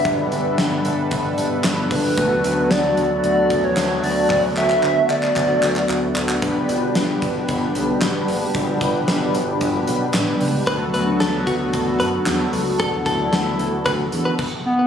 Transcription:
<<
  \new Staff \with { instrumentName = "Soft synth lead" } { \time 4/4 \key g \lydian \tempo 4 = 113 e''8 r2. b'8~ | b'4 d''4 d''8. cis''8. d''8 | d''8 e''4 d''2 r8 | r1 |
r1 | r1 | r2. r8 b8 | }
  \new Staff \with { instrumentName = "Clean electric guitar" } { \time 4/4 \key g \lydian r1 | r1 | r1 | r1 |
r1 | b'8 b'8 a'8 fis'16 r8. b'16 r4 r16 | a'8 a'4 r8 b'16 r8 b'16 r4 | }
  \new Staff \with { instrumentName = "Analog polysynth" } { \time 4/4 \key g \lydian <b d' g' b'>1 | <b d' fis' a'>1~ | <b d' fis' a'>1 | <b d' g' b'>1~ |
<b d' g' b'>1 | <b d' fis' a'>1~ | <b d' fis' a'>2. r4 | }
  \new Staff \with { instrumentName = "Analog synth pad" } { \time 4/4 \key g \lydian << { <b, d a'>1 | <d fis'>1~ | <d fis'>1 | <b, g'>1~ |
<b, g'>1 | fis'1 | e'2. r4 | } \\ { <g d'>1 | <fis a b>1~ | <fis a b>1 | <d g d'>1~ |
<d g d'>1 | <fis a b>1~ | <fis a b>2. r4 | } >> }
  \new Staff \with { instrumentName = "Analog synth bass" } { \clef bass \time 4/4 \key g \lydian g,,8 g,,8 g,,8 g,,8 g,,8 g,,8 g,,8 g,,8 | d,8 d,8 d,8 d,8 d,8 d,8 d,8 d,8 | d,8 d,8 d,8 d,8 d,8 d,8 d,8 d,8 | g,,8 g,,8 g,,8 g,,8 g,,8 b,,8 a,,8 fis,,8 |
g,,8 g,,8 g,,8 g,,8 g,,8 b,,8 a,,8 cis,8 | d,8 d,8 d,8 d,8 d,8 fis,8 e,8 cis,8 | d,8 d,8 d,8 d,8 d,8 e,8 r4 | }
  \new DrumStaff \with { instrumentName = "Drums" } \drummode { \time 4/4 <hh bd>8 hh8 <hh sn>8 hh8 <hh bd>8 hh8 <hc hh sn>8 <hho bd>8 | <hh bd>8 hh8 <hh sn>8 hh8 hh8 <hh bd>8 <hc hh sn>8 hho8 | <hc bd>8 hc16 hc16 hc8 hc16 hc16 <hc bd>8 hc16 hc16 hc8 hc16 hc16 | <hh bd>8 hh8 <hh sn>8 <hh bd>8 <hh bd>8 hh8 <hc hh sn>8 hho8 |
<hh bd>8 <hh bd>8 <hh sn>8 hh8 <hh bd>8 hh8 <hc hh sn>8 hho8 | <hh bd>8 hh8 <hh sn>8 <hh bd>8 <hh bd>8 hh8 <hc hh sn>8 hho8 | bd8 <hh bd>8 <hh sn>8 hh8 <hh bd>8 hh8 <cymc bd>4 | }
>>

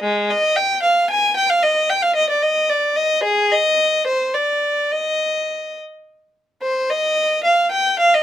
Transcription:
\new Staff \with { instrumentName = "Violin" } { \time 6/8 \key ees \major \tempo 4. = 73 aes8 ees''8 g''8 f''8 aes''8 g''16 f''16 | ees''8 g''16 f''16 ees''16 d''16 ees''8 d''8 ees''8 | aes'8 ees''4 c''8 d''4 | ees''4. r4. |
c''8 ees''4 f''8 g''8 f''16 ees''16 | }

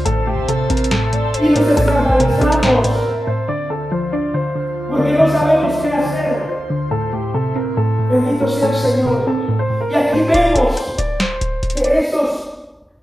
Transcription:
<<
  \new Staff \with { instrumentName = "Soft synth lead" } { \time 4/4 \key d \minor \tempo 4 = 140 c''2~ c''8 d''8 c''8 c''8 | r8 bes'8 c''8 e''4 d''8 r4 | r1 | r1 |
r1 | r1 | r1 | }
  \new Staff \with { instrumentName = "Grand piano" } { \time 4/4 \key d \minor a'8 g'8 a'8 bes'8 a'4. bes'8 | a'8 c''8 bes'8 a'8. c''8 bes'8. c''8 | d''8 a'8 c''8 d''8 c''4. d''8 | d''8 f''8 e''8 d''4. c''4 |
a'8 g'8 a'8 bes'8 a'4. bes'8 | a'8 c''8 bes'8 a'8. c''8 bes'8. c''8 | d''8 a'8 c''8 d''8 c''4. d''8 | }
  \new Staff \with { instrumentName = "Analog synth pad" } { \time 4/4 \key d \minor << { e''1~ | e''1 | c''1~ | c''1~ |
c''1~ | c''1 | r1 | } \\ { <c' c'' a''>1~ | <c' c'' a''>1 | <d, d f'>1~ | <d, d f'>1 |
<a, c' e'>1~ | <a, c' e'>1 | r1 | } >> }
  \new Staff \with { instrumentName = "Synth pluck" } { \clef bass \time 4/4 \key d \minor a,8 a,8 c8 c'8 a,8 a,4 a,8 | a,8 a,8 c8 c'8 a,8 a,4 a,8 | d8 d8 f8 d'8 d8 d4 d8 | d8 d8 f8 d'8 d8 d4 d8 |
a,8 a,8 c8 c'8 a,8 a,4 a,8 | a,8 a,8 c8 c'8 a,8 a,4 a,8 | r1 | }
  \new Staff \with { instrumentName = "808-style bass" } { \clef bass \time 4/4 \key d \minor a,,4. a,,2~ a,,8 | a,,8. a,,8 a,16 a,,4. r4 | r1 | r1 |
r1 | r1 | d,,8 d,,8 r8 d,,4 d,,8 d,,4 | }
  \new DrumStaff \with { instrumentName = "Drums" } \drummode { \time 4/4 hh4 \tuplet 3/2 { hh16 r16 r16 hh16 hh16 hh16 } <hh sn>8 hh8 hh8 hh8 | hh16 ss8. hh8 <hh ss>16 hh16 <hh sn>8 hh8 r4 | r4 r4 r4 r4 | r4 r4 r4 r4 |
r4 r4 r4 r4 | r4 r4 r4 r4 | hh8 hh8 hh8 hh8 <hh sn>8 hh8 \tuplet 3/2 { hh16 hh16 hh16 hh16 r16 r16 } | }
>>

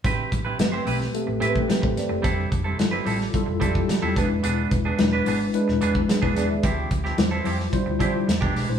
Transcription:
<<
  \new Staff \with { instrumentName = "Tine electric piano" } { \time 4/4 \key a \minor \tempo 4 = 109 << { r2. <e' b'>16 <g' c''>16 <a' d''>16 <g' c''>16~ | <g' c''>16 r2. r8. | r2 r8 <e' b'>8 <d' gis'>16 <e' b'>16 <gis' d''>16 <b' e''>16~ | <b' e''>16 r2. r8. | } \\ { r4 <a c' g' b'>4 <a c' g' a'>8 <a c' g' a' b'>4~ <a c' g' a' b'>16 r16 | r4 <g e' f' a'>4 <g e' f' a'>8 <g e' f' g' a'>4 <gis d' e' b'>8~ | <gis d' e' b'>4 <gis d' e' b'>4 <gis d' e' b'>8 r4. | r4 <g e' f' c''>4 <g e' f' c''>8 <g e' f' c''>8 r8. <gis d' e' bis'>16 | } >> }
  \new Staff \with { instrumentName = "Clean electric guitar" } { \time 4/4 \key a \minor <c' e' g' b'>8 r16 <c' e' g' b'>16 r16 <c' e' g' c''>16 <c' e' g' b'>16 r8. <c' e' g' b'>16 r4 r16 | <g c' e' a'>8 r16 <g c' e' a'>16 r16 <g c' e' b'>16 <g c' e' a'>16 r8. <g c' e' a'>16 r8 <g c' e' a'>16 <e b d' gis'>16 r16 | <e b d' gis'>8 r16 <e b d' gis'>16 r16 <e b d' b'>16 <e b d' gis'>16 r8. <e b d' gis'>16 r8 <e b d' gis'>16 <e b d' gis'>16 r16 | <f c' e' g'>8 r16 <f c' e' g'>16 r16 <f c' e' a'>16 <f c' e' g'>16 r8. <f c' e' g'>16 r8 <e gis d' g'>16 <e gis d' g'>16 r16 | }
  \new Staff \with { instrumentName = "Fingered electric bass" } { \clef bass \time 4/4 \key a \minor a,,8 a,,8 g,,8 b,,8 r16 a,,16 a,8 r16 a,,16 g,,16 fis,,16 | f,,8 f,,8 g,,8 a,,8 r16 f,,16 f,8 r16 e,16 e,,16 f,,16 | e,,8 e,,8 e,,8 gis,,8 r16 e,,16 e,8 r16 e,,16 e,16 dis,16 | d,8 d,8 e,8 f,8 r16 d,16 d8 e,16 e,,16 b,,16 bes,,16 | }
  \new DrumStaff \with { instrumentName = "Drums" } \drummode { \time 4/4 <hh bd>8 <hh bd>8 <hh sn>8 hho16 sn16 hh8 hh16 bd16 <hh sn>16 bd16 <hh sn>8 | <hh bd>8 <hh bd>8 <hh sn>8 hho16 sn16 <hh bd>8 <hh bd>16 bd16 <hh sn>8 <hh bd>8 | hh8 <hh bd>8 <hh sn>8 hho8 hh16 sn16 hh16 bd16 <hh sn>16 bd16 <hh sn>8 | <hh bd>8 <hh bd>16 sn16 <hh sn>8 hho16 sn16 <hh bd>8 <hh bd>8 <hh sn>16 bd16 <hho sn>8 | }
>>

